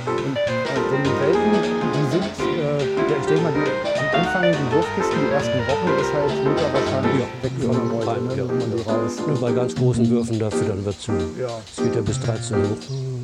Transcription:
Already playing: upright bass B2
0.06 grand piano G3 C4 F4 A4
0.18 upright bass C3, ride
0.35 alto saxophone D5, muted upright bass stroke
0.46 upright bass A#2, alto saxophone C5, hi-hat pedal, ride
0.65 alto saxophone A#4, muted upright bass stroke, snare, ride
0.75 upright bass A2, grand piano G3 C4 F4 A#4, alto saxophone A4, ride
0.93 alto saxophone C4
1.04 upright bass G2, grand piano G3 C4 F4 A#4, alto saxophone D#4, hi-hat pedal, ride
1.22 alto saxophone G4, ride
1.32 upright bass F2, grand piano F3 A#3 D#4 G#4, alto saxophone G#4, ride
1.52 snare
1.63 upright bass D#2, hi-hat pedal, ride
1.81 grand piano D3 G#3 C4 F4, ride
1.92 upright bass D2, snare
2.10 snare
2.20 upright bass F2, snare, hi-hat pedal
2.38 grand piano D3 G3 C4 F4, kick, crash
2.50 upright bass D#2
2.79 upright bass D2, alto saxophone G4, hi-hat pedal, ride
2.97 grand piano D3 G3 C4 F4, alto saxophone E4, ride
3.08 upright bass C2, alto saxophone F4, ride
3.26 alto saxophone G4, kick
3.36 upright bass A#1, alto saxophone A4, hi-hat pedal, ride
3.54 grand piano D3 G3 C4 D#4, alto saxophone A#4, muted upright bass stroke, kick
3.66 upright bass A1, alto saxophone C5, ride
3.84 alto saxophone D5, snare
3.95 upright bass C2, alto saxophone D#5, hi-hat pedal, ride
4.12 grand piano A3 C4 D#4 F#4, alto saxophone F5, ride
4.23 upright bass D2, alto saxophone F#5, ride
4.43 alto saxophone D5
4.52 upright bass F#2, grand piano A3 C4 D#4 F#4, hi-hat pedal, ride
4.71 alto saxophone A4, ride
4.82 upright bass G2, alto saxophone A#4, ride
4.99 grand piano G3 C4 F4 A4, alto saxophone A4
5.11 upright bass A2, alto saxophone C5, hi-hat pedal, ride
5.29 alto saxophone C#5, kick
5.39 upright bass A#2, alto saxophone D5, ride
5.50 upright bass G2
5.59 upright bass F2, alto saxophone A#4
5.69 upright bass G2, alto saxophone A4, hi-hat pedal, ride
5.87 grand piano G3 C4 F4 A#4, alto saxophone C5, ride
5.98 upright bass C2, alto saxophone A#4, ride
6.20 alto saxophone A4
6.27 upright bass D2, alto saxophone G4, snare, hi-hat pedal
6.45 grand piano G3 C4 F4 A4, alto saxophone D#4
6.56 upright bass F2, snare
6.74 grand piano G3 C4 F4 A4, snare
6.85 upright bass G2, snare, hi-hat pedal
7.03 grand piano A#2 G3 C4 F4 A4, kick, crash
7.43 upright bass C3, closed hi-hat
7.61 upright bass A#2, closed hi-hat
7.72 grand piano G3 C4 F4 A4, closed hi-hat
8.01 grand piano G3 C4 F4 A4, closed hi-hat
8.30 closed hi-hat
8.48 grand piano F3 A#3 D#4 G4
8.60 closed hi-hat
8.77 closed hi-hat
8.88 grand piano G#3 B3 D4 F4, closed hi-hat
9.17 grand piano G#3 B3 D4 F4, closed hi-hat
9.35 closed hi-hat
9.46 grand piano F3 A#3 D#4 G4, closed hi-hat
9.76 upright bass C3, closed hi-hat
9.93 upright bass A#2
10.04 closed hi-hat
10.33 closed hi-hat
10.51 grand piano F3 A#3 D#4 G4, closed hi-hat
10.62 closed hi-hat
10.91 closed hi-hat
11.08 grand piano F3 A#3 D#4 G4
11.19 closed hi-hat
11.48 closed hi-hat
11.66 closed hi-hat
11.78 grand piano F3 A#3 D#4 G4, closed hi-hat
12.06 upright bass C3, closed hi-hat
12.24 upright bass A#2, closed hi-hat
12.35 closed hi-hat
12.52 grand piano F3 A#3 D#4 G4
12.64 closed hi-hat
12.81 closed hi-hat

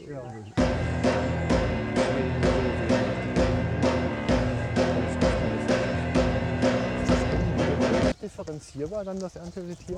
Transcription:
0.57 picked electric bass E1, kick, snare, crash
1.03 picked electric bass E1, snare, crash
1.27 picked electric bass E1
1.49 picked electric bass E1, kick, snare, crash
1.74 picked electric bass D2
1.96 picked electric bass B1, snare, crash
2.19 picked electric bass E1
2.43 picked electric bass E1, kick, snare, crash
2.65 picked electric bass E1
2.89 picked electric bass B1, snare, crash
3.36 picked electric bass E1, kick, snare, crash
3.59 picked electric bass E1
3.82 picked electric bass E1, snare, crash
4.05 picked electric bass D2
4.28 picked electric bass E1, kick, snare, crash
4.75 picked electric bass E1, snare, crash
4.98 picked electric bass E1
5.21 picked electric bass E1, kick, snare, crash
5.44 picked electric bass D2
5.68 picked electric bass B1, snare, crash
5.92 picked electric bass E1
6.14 picked electric bass E1, kick, snare, crash
6.40 picked electric bass E1
6.62 picked electric bass B1, snare, crash
7.08 picked electric bass E1, kick, snare, crash
7.32 picked electric bass E1, kick
7.54 picked electric bass E1, snare
7.77 picked electric bass D2, snare
7.91 snare
8.02 picked electric bass E1, kick, snare, floor tom, crash

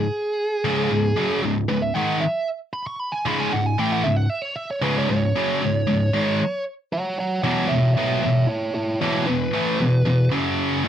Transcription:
Already playing: lead electric guitar G#4
0.65 distorted electric guitar C#2 G#2 C#3
0.90 distorted electric guitar C#2 G#2
1.16 distorted electric guitar F#2 C#3 F#3
1.43 distorted electric guitar C#2 G#2
1.68 distorted electric guitar C#2 G#2, lead electric guitar B4
1.82 lead electric guitar E5
1.94 distorted electric guitar G#2 D#3 G#3, lead electric guitar F#5
2.21 lead electric guitar E5
2.73 lead electric guitar B5
2.87 lead electric guitar C#6
3.00 lead electric guitar B5
3.12 lead electric guitar G#5
3.26 distorted electric guitar C#2 G#2 C#3, lead electric guitar B5
3.40 lead electric guitar G#5
3.52 distorted electric guitar C#2 G#2, lead electric guitar F#5
3.66 lead electric guitar G#5
3.79 distorted electric guitar A2 E3 A3, lead electric guitar G5
3.93 lead electric guitar F#5
4.04 distorted electric guitar C#2 G#2, lead electric guitar E5
4.16 lead electric guitar F#5
4.30 lead electric guitar E5
4.42 lead electric guitar C#5
4.56 lead electric guitar E5
4.71 lead electric guitar C#5
4.82 distorted electric guitar C#2 G#2 C#3, lead electric guitar B4
4.98 lead electric guitar C#5
5.10 distorted electric guitar C#2 G#2, lead electric guitar C#5
5.36 distorted electric guitar F#2 C#3 F#3
5.62 distorted electric guitar C#2 G#2
5.87 distorted electric guitar C#2 G#2
6.14 distorted electric guitar G#2 D#3 G#3
6.93 lead electric guitar C#5 F#5
7.19 lead electric guitar C#5 F#5
7.43 distorted electric guitar E2 B2 E3, lead electric guitar C#5 F#5
7.68 distorted electric guitar E2, lead electric guitar C#5 E5
7.72 distorted electric guitar B2
7.94 distorted electric guitar B2 F#3, lead electric guitar C#5 E5
7.98 distorted electric guitar B3
8.22 distorted electric guitar E2 B2, lead electric guitar C#5 E5
8.47 lead electric guitar E4 C#5
8.75 lead electric guitar E4 C#5
9.01 distorted electric guitar E2 B2 E3, lead electric guitar E4 C#5
9.27 distorted electric guitar E2 B2, lead electric guitar B4
9.53 distorted electric guitar A2 E3 A3
9.80 distorted electric guitar E2 B2
10.05 distorted electric guitar E2 B2
10.32 distorted electric guitar F#2 C#3 F#3
10.84 distorted electric guitar A2 E3

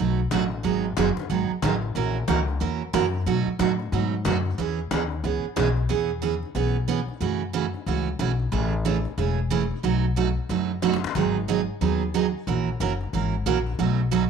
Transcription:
0.00 upright bass B1, steel-string acoustic guitar B2 F#3 A3 D#4 F#4
0.31 upright bass A1, steel-string acoustic guitar B2 F#3 A3 D#4 F#4, cajon bass, cajon slap
0.51 cajon slap
0.63 upright bass G#1, steel-string acoustic guitar D#3 F#3 B3 D#4 G#4, cajon bass, cajon slap
0.97 upright bass F#1, steel-string acoustic guitar D#3 F#3 B3 D#4 G#4, cajon bass, cajon slap
1.17 muted upright bass stroke, cajon bass, cajon slap
1.30 upright bass G#1, steel-string acoustic guitar D#3 F#3 B3 D#4 G#4, cajon bass, cajon slap
1.50 muted upright bass stroke
1.62 upright bass A1, steel-string acoustic guitar D#3 F#3 B3 D#4 G#4, cajon bass, cajon slap
1.82 cajon slap
1.95 upright bass A#1, steel-string acoustic guitar E3 A#3 C#4 F#4 A#4, cajon bass, cajon slap
2.28 upright bass C#2, steel-string acoustic guitar E3 A#3 C#4 F#4 A#4, cajon bass, cajon slap
2.48 cajon slap
2.60 upright bass E2, steel-string acoustic guitar E3 A#3 C#4 F#4 A#4, cajon bass, cajon slap
2.93 upright bass F#2, steel-string acoustic guitar E3 A#3 C#4 F#4 A#4, cajon bass, cajon slap
3.14 cajon slap
3.26 steel-string acoustic guitar B2 F#3 A3 D#4 F#4, upright bass B2, cajon bass, cajon slap
3.47 muted upright bass stroke
3.59 upright bass A2, steel-string acoustic guitar B2 F#3 A3 D#4 F#4, cajon bass, cajon slap
3.79 cajon slap
3.92 upright bass G#2, steel-string acoustic guitar B2 F#3 A3 D#4 F#4, cajon bass, cajon slap
4.25 upright bass F#2, steel-string acoustic guitar B2 F#3 A3 D#4 F#4, cajon bass, cajon slap
4.45 cajon slap
4.58 upright bass E2, steel-string acoustic guitar E3 B3 C#4 G#4, cajon bass, cajon slap
4.91 upright bass D#2, steel-string acoustic guitar E3 B3 C#4 G#4, cajon bass, cajon slap
5.11 cajon slap
5.24 upright bass C#2, steel-string acoustic guitar E3 B3 C#4 G#4, cajon bass, cajon slap
5.43 muted upright bass stroke
5.56 upright bass B1, steel-string acoustic guitar E3 B3 C#4 G#4, cajon bass, cajon slap
5.77 cajon slap
5.89 upright bass E2, steel-string acoustic guitar E3 B3 C#4 G#4, cajon bass, cajon slap
6.22 steel-string acoustic guitar E3 B3 C#4 G#4, cajon bass, cajon slap
6.43 cajon slap
6.55 upright bass B1, steel-string acoustic guitar E3 B3 C#4 G#4, cajon bass, cajon slap
6.88 steel-string acoustic guitar E3 B3 C#4 G#4, cajon bass, cajon slap
7.08 cajon slap
7.20 upright bass F#2, steel-string acoustic guitar C#3 E3 A3 C#4 F#4, cajon bass, cajon slap
7.53 steel-string acoustic guitar C#3 E3 A3 C#4 F#4, cajon bass, cajon slap
7.74 cajon slap
7.86 upright bass C#2, steel-string acoustic guitar C#3 E3 A3 C#4 F#4, cajon bass, cajon slap
8.19 upright bass B1, steel-string acoustic guitar C#3 E3 A3 C#4 F#4, cajon bass, cajon slap
8.39 cajon slap
8.52 upright bass A1, steel-string acoustic guitar C#3 E3 A3 C#4 G#4, cajon bass, cajon slap
8.85 steel-string acoustic guitar C#3 E3 A3 C#4 G#4, cajon bass, cajon slap
9.05 cajon slap
9.18 upright bass E1, steel-string acoustic guitar C#3 E3 A3 C#4 G#4, cajon bass, cajon slap
9.50 steel-string acoustic guitar C#3 E3 A3 C#4 G#4, cajon bass, cajon slap
9.71 cajon slap
9.83 upright bass B1, steel-string acoustic guitar B2 F#3 A3 D#4 F#4, cajon bass, cajon slap
10.16 steel-string acoustic guitar B2 F#3 A3 D#4 F#4, cajon bass, cajon slap
10.49 upright bass F#1, steel-string acoustic guitar B2 F#3 A3 D#4 F#4, cajon bass, cajon slap
10.82 steel-string acoustic guitar B2 F#3 A3 D#4 F#4, cajon slap
10.94 cajon slap
11.04 cajon slap
11.15 upright bass G#1, steel-string acoustic guitar D#3 F#3 B3 D#4 G#4, cajon bass
11.48 steel-string acoustic guitar D#3 F#3 B3 D#4 G#4, cajon bass, cajon slap
11.81 upright bass D#2, steel-string acoustic guitar D#3 F#3 B3 D#4 G#4, cajon bass, cajon slap
12.14 steel-string acoustic guitar D#3 F#3 B3 D#4 G#4, cajon bass, cajon slap
12.47 upright bass A#1, steel-string acoustic guitar E3 A#3 C#4 F#4 A#4, cajon bass, cajon slap
12.80 upright bass F#1, steel-string acoustic guitar E3 A#3 C#4 F#4 A#4, cajon bass, cajon slap
13.01 cajon slap
13.13 upright bass G#1, steel-string acoustic guitar E3 A#3 C#4 F#4 A#4, cajon bass, cajon slap
13.46 upright bass A#1, steel-string acoustic guitar E3 A#3 C#4 F#4 A#4, cajon bass, cajon slap
13.66 cajon slap
13.79 upright bass B1, steel-string acoustic guitar B2 F#3 A3 D#4 F#4, cajon bass, cajon slap
14.11 steel-string acoustic guitar B2 F#3 A3 D#4 F#4, cajon bass, cajon slap

